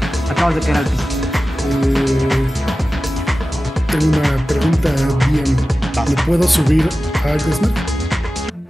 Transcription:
Already playing: string section C#3 B3 E4, ambient pad C#4 G#4 D#5
0.02 acid bass C#3, snare, shaker
0.13 acid bass C#2, sub bass C#2, cross-stick, open hi-hat, shaker
0.26 acid bass E2, closed hi-hat, shaker
0.37 acid bass C#2, kick, snare, clap, closed hi-hat, shaker
0.50 acid bass C#2, cross-stick, clap
0.62 acid bass C#2, sub bass C#2, open hi-hat, shaker
0.74 acid bass G#2, snare, closed hi-hat, shaker
0.86 sub bass C#2, acid bass G#2, kick, cross-stick, closed hi-hat, shaker
0.98 sub bass C#2, acid bass C#3, snare
1.10 sub bass G#1, acid bass C#2, open hi-hat, shaker
1.23 acid bass E2, cross-stick, closed hi-hat, shaker
1.34 acid bass C#2, kick, clap, closed hi-hat, shaker
1.47 acid bass C#2, snare
1.58 sub bass B1, acid bass E3, cross-stick, open hi-hat, shaker
1.71 acid bass B2, closed hi-hat, shaker
1.83 acid bass C#2, kick, closed hi-hat, shaker
1.95 acid bass C#3, cross-stick, snare, shaker
2.07 acid bass C#2, sub bass C#2, open hi-hat, shaker
2.19 acid bass E2, closed hi-hat, shaker
2.31 acid bass C#2, kick, cross-stick, snare, clap, closed hi-hat, shaker
2.44 acid bass C#2
2.55 sub bass C#2, acid bass C#2, open hi-hat, shaker
2.68 acid bass G#2, cross-stick, snare, closed hi-hat, shaker
2.79 sub bass C#2, acid bass G#2, kick, closed hi-hat, shaker
2.92 sub bass C#2, acid bass C#3, snare
3.04 sub bass G#1, acid bass C#2, cross-stick, open hi-hat, shaker
3.16 acid bass E2, closed hi-hat, shaker
3.28 acid bass C#2, kick, clap, closed hi-hat, shaker
3.41 acid bass C#2, cross-stick, snare
3.52 sub bass B1, acid bass E3, open hi-hat, shaker
3.65 acid bass B2, closed hi-hat, shaker
3.76 acid bass C#2, kick, cross-stick, closed hi-hat, shaker
3.89 acid bass C#3, snare, shaker
4.00 sub bass C#2, acid bass C#2, open hi-hat, shaker
4.13 acid bass E2, cross-stick, snare, closed hi-hat, shaker
4.24 acid bass C#2, kick, snare, clap, closed hi-hat, shaker
4.37 acid bass C#2, clap
4.49 acid bass C#2, sub bass C#2, cross-stick, open hi-hat, shaker
4.61 acid bass G#2, snare, closed hi-hat, shaker
4.73 sub bass C#2, acid bass G#2, kick, closed hi-hat, shaker
4.86 sub bass C#2, acid bass C#3, cross-stick, snare, open hi-hat
4.97 sub bass G#1, acid bass C#3, open hi-hat, shaker
5.10 acid bass C#2, closed hi-hat, shaker
5.21 acid bass G#2, kick, cross-stick, clap, closed hi-hat, shaker
5.34 acid bass C#3, snare
5.45 acid bass C#2, sub bass C#2, open hi-hat, shaker
5.58 acid bass C#2, cross-stick, closed hi-hat, shaker
5.70 acid bass C#2, string section G#4, kick, cross-stick, closed hi-hat, ride, shaker
5.82 acid bass C#3, snare, shaker
5.94 acid bass C#2, sub bass C#2, open hi-hat, ride, shaker
6.07 acid bass E2, cross-stick, closed hi-hat, shaker
6.18 acid bass C#2, kick, snare, clap, closed hi-hat, ride, shaker
6.31 acid bass C#2
6.42 sub bass C#2, acid bass C#2, cross-stick, open hi-hat, ride, shaker
6.55 acid bass G#2, snare, closed hi-hat, shaker
6.66 sub bass C#2, acid bass G#2, kick, closed hi-hat, ride, shaker
6.79 sub bass C#2, acid bass C#3, cross-stick, snare
6.91 sub bass G#1, acid bass C#2, open hi-hat, ride, shaker
7.03 acid bass E2, closed hi-hat, shaker
7.15 acid bass C#2, kick, cross-stick, clap, closed hi-hat, ride, shaker
7.28 acid bass C#2, snare
7.39 sub bass B1, acid bass E3, open hi-hat, ride, shaker
7.52 acid bass B2, cross-stick, closed hi-hat, shaker
7.63 acid bass C#2, kick, closed hi-hat, ride, shaker
7.76 acid bass C#3, snare, shaker
7.88 acid bass C#2, sub bass C#2, cross-stick, open hi-hat, ride, shaker
8.00 acid bass E2, closed hi-hat, shaker
8.12 acid bass C#2, kick, snare, clap, closed hi-hat, ride, shaker
8.24 acid bass C#2, cross-stick, clap
8.36 acid bass C#2, sub bass C#2, open hi-hat, ride, shaker

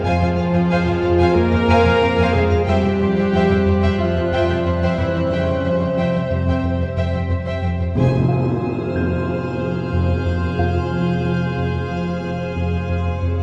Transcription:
Already playing: french horn section G#3 C5, ambient pad F4 G#4 C5, grand piano E5 G5
0.03 analog synth bass F2, double bass section F2, cello section F3, viola section F4, violin section C5 F5 G#5
0.19 double bass section F2, violin section C5 F5 G#5
0.36 double bass section F2, analog synth bass F3, violin section C5 F5
0.53 double bass section F2, violin section C5 F5 G#5
0.69 double bass section F2, analog synth bass F3, violin section C5 F5 G#5
0.85 double bass section F2, violin section C5 F5 G#5
1.01 analog synth bass F2, double bass section F2, violin section C5 F5
1.18 double bass section F2, violin section C5 F5 G#5
1.35 analog synth bass F2, cello section A#3, viola section A#4
1.51 double bass section F2, violin section C5 F5
1.67 analog synth bass F2, double bass section F2, violin section C5 F5 G#5
1.83 double bass section F2, violin section C5 F5 G#5
2.00 analog synth bass F2, double bass section F2, violin section C5 F5
2.16 double bass section F2, violin section G#5
2.20 violin section C5 F5
2.33 analog synth bass F2, double bass section F2, cello section G#3, viola section G#4, violin section C5 F5 G#5
2.50 double bass section F2, violin section C5 F5
2.65 double bass section F2, analog synth bass F2, french horn section G3 C5, cello section G3, viola section G4, ambient pad G4 C5 E5, violin section C5 E5 G5 C6 F#6
2.81 double bass section F2, violin section C5 E5 G5
2.98 double bass section F2, analog synth bass F3, violin section E5
3.02 violin section C5
3.15 double bass section F2, violin section C5 E5 G5
3.32 double bass section F2, analog synth bass F3, violin section C5 E5 G5
3.49 double bass section F2, violin section C5 E5 G5
3.66 analog synth bass F2, double bass section F2, violin section C5 E5
3.82 double bass section F2, violin section C5 E5 G5
3.98 analog synth bass F2, cello section F3, viola section F4, grand piano E5
4.15 double bass section F2, violin section C5 E5
4.32 analog synth bass F2, double bass section F2, violin section C5 E5 G5
4.49 double bass section F2, violin section C5 E5 G5
4.64 analog synth bass F2, double bass section F2, violin section C5 E5
4.82 double bass section F2, violin section C5 E5 G5
4.98 analog synth bass F2, double bass section F2, cello section E3, viola section E4, violin section C5 E5 G5
5.15 double bass section F2, violin section C5 E5
5.30 analog synth bass F2, double bass section F2, cello section C#3, viola section C#4, violin section C5 E5 G5
5.47 double bass section F2, violin section C5 E5 G5
5.64 double bass section F2, analog synth bass F3, violin section C5 E5
5.80 double bass section F2, violin section C5 E5 G5
5.86 violin section G6
5.97 double bass section F2, cello section C3, analog synth bass F3, viola section C4, violin section C5 E5 G5
6.13 double bass section F2, violin section C5 E5 G5
6.30 double bass section F2, analog synth bass F2, violin section C5 E5
6.47 double bass section F2, violin section C5 E5 G5
6.63 analog synth bass F2, grand piano C5
6.80 double bass section F2, violin section C5 E5
6.96 analog synth bass F2, double bass section F2, violin section C5 E5 G5
7.13 double bass section F2, violin section C5 E5 G5
7.29 analog synth bass F2, double bass section F2, violin section C5 E5
7.45 double bass section F2, violin section C5 E5 G5
7.62 analog synth bass F2, double bass section F2, violin section C5 E5 G5
7.79 double bass section F2, violin section C5 E5
7.93 double bass section F1, cello section F2, timpani F2, analog synth bass F2, viola section G#4, ambient pad G#4 C5 F5, violin section C5 G#5 C6, tam-tam
8.28 analog synth bass F3, grand piano F5
8.61 analog synth bass F3, violin section F6
8.94 analog synth bass F2, grand piano G#4 G6
9.26 analog synth bass F3, violin section G6
9.60 analog synth bass F3
9.93 analog synth bass F2
10.26 analog synth bass F2
10.58 analog synth bass F2, grand piano F4 F5
10.92 analog synth bass F3
11.25 analog synth bass F3
11.58 analog synth bass F2
11.91 analog synth bass F3
12.24 analog synth bass F3
12.56 analog synth bass F2
12.89 analog synth bass F2
13.22 double bass section F1, analog synth bass F2, cello section F2, viola section G#4, violin section C#5 G#5

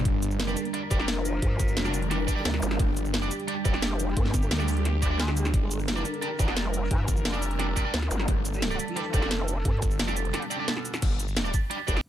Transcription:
Already playing: analog synth pad G3 D4
0.05 detuned saw bass G1, analog synth pad A#4, kick, closed hi-hat
0.23 closed hi-hat, cabasa
0.31 cabasa
0.40 snare, closed hi-hat
0.48 distorted electric guitar D4 G4 D5, cabasa
0.57 closed hi-hat, cabasa
0.65 closed hi-hat
0.74 distorted electric guitar D4 G4 D5, closed hi-hat
0.91 wobble bass F1, distorted electric guitar D4 G4 D5, kick, closed hi-hat, cabasa
0.99 distorted electric guitar D4 G4 D5, snare
1.08 snare, closed hi-hat
1.25 closed hi-hat, cabasa
1.42 wobble bass G2, kick, closed hi-hat
1.59 detuned saw bass G1, kick, closed hi-hat, cabasa
1.68 cabasa
1.77 detuned saw bass F1, snare, closed hi-hat
1.85 distorted electric guitar D4 G4 D5, snare, cabasa
1.94 closed hi-hat, cabasa
2.02 closed hi-hat
2.11 distorted electric guitar D4 G4 D5, snare, closed hi-hat
2.28 distorted electric guitar D4 G4 D5, kick, closed hi-hat, cabasa
2.36 distorted electric guitar D4 G4 D5
2.45 wobble bass D2, snare, closed hi-hat
2.54 snare
2.62 wobble bass G1, closed hi-hat, zap, cabasa
2.71 snare
2.79 detuned saw bass G1, analog synth pad G4, kick, closed hi-hat
2.97 closed hi-hat, cabasa
3.05 cabasa
3.14 snare, closed hi-hat
3.22 distorted electric guitar D4 G4 D5, cabasa
3.31 closed hi-hat, cabasa
3.40 closed hi-hat
3.48 distorted electric guitar D4 G4 D5, closed hi-hat
3.65 wobble bass F1, distorted electric guitar D4 G4 D5, kick, closed hi-hat, cabasa
3.74 distorted electric guitar D4 G4 D5, snare
3.82 snare, closed hi-hat
4.00 closed hi-hat, cabasa
4.17 wobble bass G2, kick, closed hi-hat
4.25 snare
4.34 detuned saw bass G1, kick, closed hi-hat, cabasa
4.42 cabasa
4.51 detuned saw bass D2, snare, closed hi-hat
4.59 distorted electric guitar D4 G4 D5, snare, cabasa
4.68 closed hi-hat, cabasa
4.77 closed hi-hat
4.85 snare, closed hi-hat
5.02 distorted electric guitar D4 G4 D5, kick, closed hi-hat, cabasa
5.11 distorted electric guitar D4 G4 D5
5.20 snare, closed hi-hat
5.28 snare
5.37 closed hi-hat, cabasa
5.45 snare, cabasa
5.54 detuned saw bass G1, analog synth pad A#4, kick, closed hi-hat
5.71 closed hi-hat, cabasa
5.79 cabasa
5.88 snare, closed hi-hat
5.96 distorted electric guitar D4 G4 D5, cabasa
6.05 closed hi-hat, cabasa
6.14 closed hi-hat
6.22 distorted electric guitar D4 G4 D5, closed hi-hat
6.39 wobble bass F1, distorted electric guitar D4 G4 D5, kick, closed hi-hat, cabasa
6.48 distorted electric guitar D4 G4 D5, snare
6.57 snare, closed hi-hat
6.74 closed hi-hat, cabasa
6.91 wobble bass G2, kick, closed hi-hat
7.08 detuned saw bass G1, kick, closed hi-hat, cabasa
7.17 cabasa
7.25 detuned saw bass F1, snare, closed hi-hat
7.34 distorted electric guitar D4 G4 D5, snare, cabasa
7.42 closed hi-hat, cabasa
7.51 closed hi-hat
7.59 distorted electric guitar D4 G4 D5, snare, closed hi-hat
7.76 distorted electric guitar D4 G4 D5, kick, closed hi-hat, cabasa
7.85 distorted electric guitar D4 G4 D5
7.94 wobble bass D2, snare, closed hi-hat
8.02 snare
8.11 wobble bass G1, closed hi-hat, zap, cabasa
8.19 snare
8.28 detuned saw bass G1, analog synth pad A4, kick, closed hi-hat
8.45 closed hi-hat, cabasa
8.54 cabasa
8.62 snare, closed hi-hat
8.71 distorted electric guitar D4 G4 D5, cabasa
8.79 closed hi-hat, cabasa
8.88 closed hi-hat
8.96 distorted electric guitar D4 G4 D5, closed hi-hat
9.14 wobble bass F1, distorted electric guitar D4 G4 D5, kick, closed hi-hat, cabasa
9.22 distorted electric guitar D4 G4 D5, snare
9.31 snare, closed hi-hat
9.48 closed hi-hat, cabasa
9.65 wobble bass G2, kick, closed hi-hat
9.82 detuned saw bass G1, kick, closed hi-hat, cabasa
9.91 cabasa
9.99 detuned saw bass F1, snare, closed hi-hat
10.08 distorted electric guitar D4 G4 D5, snare, cabasa
10.17 closed hi-hat, cabasa
10.25 closed hi-hat
10.34 distorted electric guitar D4 G4 D5, snare, closed hi-hat
10.42 closed hi-hat
10.51 distorted electric guitar D4 G4 D5, closed hi-hat, cabasa
10.59 distorted electric guitar D4 G4 D5
10.68 snare, closed hi-hat
10.77 snare
10.85 closed hi-hat, cabasa
10.94 snare, cabasa
11.02 detuned saw bass G1, kick, closed hi-hat, crash
11.19 closed hi-hat, cabasa
11.28 cabasa
11.37 snare, closed hi-hat
11.45 distorted electric guitar D4 G4 D5, cabasa
11.54 kick, closed hi-hat, cabasa
11.71 distorted electric guitar D4 G4 D5, closed hi-hat
11.88 wobble bass F1, distorted electric guitar D4 G4 D5, kick, closed hi-hat, cabasa
11.96 distorted electric guitar D4 G4 D5, snare

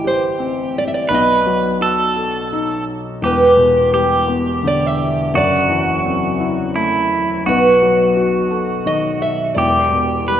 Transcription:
Already playing: felt piano A1 A2 E3 E4, pedal steel guitar G4
0.04 felt piano G4, nylon-string guitar C5
0.39 felt piano C4
0.78 nylon-string guitar D5
0.88 nylon-string guitar E5
0.94 nylon-string guitar D5
1.09 felt piano B1 B2, pedal steel guitar B4
1.14 nylon-string guitar D#5
1.46 felt piano F#3
1.81 felt piano F#4, pedal steel guitar A4
2.16 felt piano A4
2.52 felt piano D#4
3.22 felt piano E1 E2, pedal steel guitar G4, nylon-string guitar B4
3.57 felt piano B2
3.92 felt piano G3, pedal steel guitar G4
4.28 felt piano B3
4.63 felt piano D3
4.67 nylon-string guitar D5
4.86 nylon-string guitar E5
5.34 felt piano F#1 F#2, pedal steel guitar F#4, nylon-string guitar D5
5.69 felt piano E3
6.05 felt piano C4
6.40 felt piano E4
6.74 felt piano A3, pedal steel guitar E4
7.46 felt piano B1 B2, pedal steel guitar F#4, nylon-string guitar B4
7.82 felt piano F#3
8.17 felt piano F#4
8.51 felt piano A4
8.86 felt piano D#3, nylon-string guitar D#5
9.22 nylon-string guitar E5
9.54 felt piano E1 E2, pedal steel guitar G4, nylon-string guitar D5
9.92 felt piano B2
10.27 felt piano G3, pedal steel guitar B4

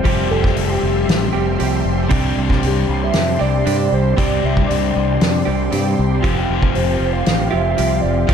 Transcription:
Already playing: analog synth pad G4 C6
0.03 fingered electric bass F1, clean electric guitar F3 G3 C4 G4, analog synth pad E5, kick, open hi-hat
0.08 soft synth lead C5
0.31 fingered electric bass F1, soft synth lead A4
0.44 kick, snare
0.55 fingered electric bass F1, soft synth lead G4, open hi-hat
0.83 fingered electric bass F1
1.08 fingered electric bass A1, snare, open hi-hat
1.33 fingered electric bass F1, clean electric guitar F3 G3 C4 G4
1.58 fingered electric bass C2, clean electric guitar F3 G3 C4 G4, open hi-hat
1.85 fingered electric bass F1
2.09 fingered electric bass C2, clean electric guitar C3 G3 C4 D4 G4, kick, open hi-hat
2.13 analog synth pad D5
2.37 fingered electric bass C2
2.50 kick, snare
2.63 fingered electric bass C2, soft synth lead G4, open hi-hat
2.89 fingered electric bass C2
3.03 soft synth lead E5
3.13 fingered electric bass F2, snare, open hi-hat
3.39 fingered electric bass C2, clean electric guitar C3 G3 C4 D4 G4, soft synth lead D5
3.64 fingered electric bass G2, clean electric guitar C3 G3 C4 D4 G4, open hi-hat
3.92 fingered electric bass C2, soft synth lead C5
4.16 fingered electric bass C2, clean electric guitar C3 G3 C4 D4 G4, soft synth lead D5, kick, open hi-hat
4.44 fingered electric bass C2, soft synth lead E5
4.57 kick
4.68 fingered electric bass C2, soft synth lead D5, open hi-hat
4.96 fingered electric bass C2
5.21 fingered electric bass F2, snare, open hi-hat
5.45 fingered electric bass C2, clean electric guitar C3 G3 C4 D4 G4
5.70 fingered electric bass G2, clean electric guitar C3 G3 C4 D4 G4, open hi-hat
5.99 fingered electric bass C2
6.21 fingered electric bass F1, clean electric guitar F3 C4 F4 G4, analog synth pad F4, kick, open hi-hat
6.50 fingered electric bass F1
6.62 kick
6.74 fingered electric bass F1, soft synth lead C5, open hi-hat
7.00 fingered electric bass F1
7.13 soft synth lead F5
7.26 fingered electric bass A1, snare, open hi-hat
7.49 clean electric guitar C4 F4 G4, soft synth lead E5
7.53 fingered electric bass F1, clean electric guitar F3
7.77 fingered electric bass C2, clean electric guitar F3 C4 F4 G4, open hi-hat
8.01 fingered electric bass F1, soft synth lead D5
8.28 fingered electric bass F1, clean electric guitar F3 C4 F4 G4, kick, open hi-hat

